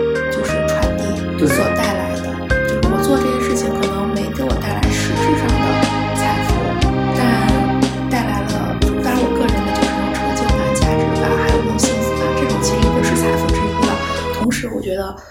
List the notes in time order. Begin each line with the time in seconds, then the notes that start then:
Already playing: D#2 D#3 G3 A#3 C#4 D#4 G4 A#4
0.15 C5, closed hi-hat
0.48 D#2 D#5, closed hi-hat
0.81 F2 F3 G#3 C4 D#4 F4 G#4 C5, kick, closed hi-hat
1.16 cross-stick, closed hi-hat
1.49 D#5, closed hi-hat
1.83 cross-stick, closed hi-hat
2.16 closed hi-hat
2.50 C#2 C5, kick, closed hi-hat
2.82 D#2 D#3 G3 A#3 C#4 D#4 G4 A#4 C#5, kick, closed hi-hat
3.17 closed hi-hat
3.49 cross-stick, closed hi-hat
3.83 cross-stick, closed hi-hat
4.16 closed hi-hat
4.50 G1, kick, closed hi-hat
4.82 G#1 G#2 G#3 C4 C#4 D#4 G#4, kick, crash
4.90 D#4
5.16 A#4, snare, closed hi-hat
5.49 C4 D#4 G#4, kick, closed hi-hat
5.82 snare, closed hi-hat
6.15 G#4, closed hi-hat
6.49 A#1 F4, kick, closed hi-hat
6.80 C2 C3 G3 C4 D4 D#4 G4, kick, closed hi-hat
6.86 C4 D#4 G4
7.15 closed hi-hat
7.48 kick, snare, closed hi-hat
7.82 snare, closed hi-hat
8.16 closed hi-hat
8.49 A#1, closed hi-hat
8.81 C2 C3 G#3 A#3 C4 D#4 G#4, kick, closed hi-hat
8.88 C4
9.15 A#4, snare, closed hi-hat
9.49 C4 D#4 G#4, kick, closed hi-hat
9.82 snare, closed hi-hat
10.15 G#4, closed hi-hat
10.49 C#2 C5, kick, closed hi-hat
10.81 D#2 A#2 D#3 D#4 G4 A#4 D#5 G5, kick, closed hi-hat
11.15 closed hi-hat
11.49 kick, snare, closed hi-hat
11.83 D#4 G4 C5, snare, closed hi-hat
12.16 closed hi-hat
12.49 C#2 E4 G#4 B4, closed hi-hat
12.81 E2 E3 G#3 B3 G#4 E5, kick, closed hi-hat
13.16 B4, closed hi-hat
13.49 B4, kick, closed hi-hat
13.82 C#5, snare, closed hi-hat
14.16 B4, closed hi-hat